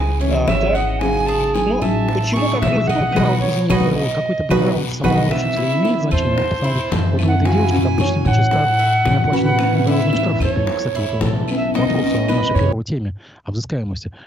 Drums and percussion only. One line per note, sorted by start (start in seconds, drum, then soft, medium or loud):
0.21 high bongo soft
0.48 high bongo medium
0.48 low bongo medium
0.48 short guiro medium
0.48 claves medium
0.74 high bongo soft
0.74 short guiro medium
1.01 high bongo medium
1.01 long guiro medium
1.01 claves medium
1.28 high bongo soft
1.55 high bongo medium
1.55 short guiro medium
1.82 high bongo soft
1.82 short guiro medium
1.82 claves medium
2.09 high bongo medium
2.09 long guiro medium
2.36 high bongo soft
2.62 high bongo medium
2.62 low bongo medium
2.62 short guiro medium
2.89 short guiro medium
2.89 claves medium
3.16 low bongo medium
3.16 long guiro medium
3.16 claves medium
3.70 low bongo medium
3.70 long guiro medium
3.70 claves loud
4.50 low bongo loud
4.50 long guiro medium
4.50 claves medium
5.04 low bongo medium
5.04 long guiro medium
5.04 claves loud
5.31 high bongo medium
5.31 long guiro medium
5.31 claves medium
5.58 high bongo soft
5.84 high bongo medium
5.84 short guiro medium
6.12 high bongo soft
6.12 short guiro medium
6.12 claves medium
6.38 high bongo medium
6.38 long guiro medium
6.65 high bongo soft
6.92 high bongo medium
6.92 low bongo medium
6.92 short guiro medium
7.19 short guiro medium
7.19 claves medium
7.45 high bongo medium
7.45 long guiro medium
7.98 high bongo medium
7.98 short guiro medium
7.98 claves medium
8.25 high bongo soft
8.25 short guiro medium
8.51 high bongo medium
8.51 long guiro medium
8.79 high bongo soft
9.05 high bongo medium
9.05 low bongo medium
9.05 short guiro medium
9.05 claves medium
9.33 high bongo soft
9.33 short guiro medium
9.59 high bongo medium
9.59 long guiro medium
9.59 claves medium
9.87 high bongo soft
10.13 high bongo medium
10.13 short guiro medium
10.40 high bongo soft
10.40 short guiro medium
10.40 claves medium
10.67 high bongo medium
10.67 long guiro medium
10.95 high bongo soft
11.21 high bongo medium
11.21 low bongo medium
11.21 short guiro medium
11.48 short guiro medium
11.48 claves medium
11.74 high bongo medium
11.74 long guiro medium
12.28 high bongo medium
12.28 short guiro medium
12.28 claves medium
12.55 high bongo soft
12.55 short guiro medium